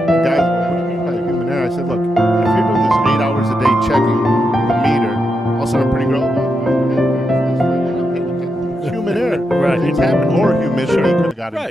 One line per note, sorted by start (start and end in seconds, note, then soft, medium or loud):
0.00 0.34 G4 soft
0.00 0.34 C5 soft
0.08 0.38 E3 medium
0.08 0.39 E5 medium
0.38 0.68 F3 soft
0.38 2.13 F4 soft
0.38 2.13 C5 soft
0.38 1.87 F5 medium
0.69 0.97 F3 soft
0.99 1.26 F3 soft
1.28 1.56 F3 soft
1.58 1.87 F3 soft
1.89 2.17 F3 medium
2.16 2.45 A2 medium
2.16 3.91 F4 soft
2.16 3.91 C5 soft
2.16 2.47 F5 medium
2.45 2.74 A2 soft
2.45 2.74 A5 medium
2.75 3.04 A2 soft
2.75 2.91 A5 medium
2.91 3.06 C6 medium
3.05 3.35 A2 soft
3.05 3.65 D6 medium
3.37 3.65 A2 soft
3.65 3.95 A2 medium
3.65 3.95 C6 medium
3.94 4.24 A#2 medium
3.94 5.71 D4 soft
3.94 5.71 G4 soft
3.94 4.24 A#5 medium
4.25 4.53 A#2 soft
4.25 4.55 A5 medium
4.54 4.84 A#2 soft
4.54 4.69 G5 medium
4.70 4.85 F5 medium
4.84 5.14 A#2 soft
4.84 5.76 G5 medium
5.16 5.44 A#2 soft
5.45 5.75 A#2 soft
5.74 6.04 C3 soft
5.74 6.62 C4 soft
5.74 6.62 F4 soft
5.74 6.21 C5 medium
6.06 6.35 C3 soft
6.21 6.36 E5 medium
6.36 6.65 C3 soft
6.36 6.67 D5 soft
6.66 6.97 C3 soft
6.66 7.57 C4 soft
6.66 7.57 E4 soft
6.66 6.97 C5 medium
6.97 7.28 C3 soft
6.97 7.29 D5 medium
7.29 7.60 C3 soft
7.29 7.61 E5 medium
7.60 7.92 F3 soft
7.60 9.48 C4 soft
7.60 9.48 F4 soft
7.60 9.20 F5 medium
7.93 8.24 F3 soft
8.25 8.54 F3 soft
8.56 8.87 F3 soft
8.89 9.19 F3 soft
9.20 9.49 F3 soft
9.51 9.66 F3 medium
9.51 11.30 A4 soft
9.51 9.97 C5 medium
9.67 9.82 E3 soft
9.82 9.97 D3 soft
9.98 10.12 C3 soft
9.98 10.13 E5 medium
10.13 10.28 E3 soft
10.13 10.43 D5 medium
10.28 10.43 F3 medium
10.43 10.76 A3 soft
10.43 10.89 C5 medium
10.89 11.03 G3 soft
10.89 11.04 A#4 medium
11.04 11.18 F3 medium
11.04 11.31 C5 medium
11.18 11.31 E3 medium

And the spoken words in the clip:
And guys, well, what do you mean by human error? I said, look, if you're doing this eight hours a day checking the meter, all of a sudden a pretty girl walks by and your head turns this way, you're not paying attention. It's human error. Right. Things happen. Or humidity Sure. could have got Right.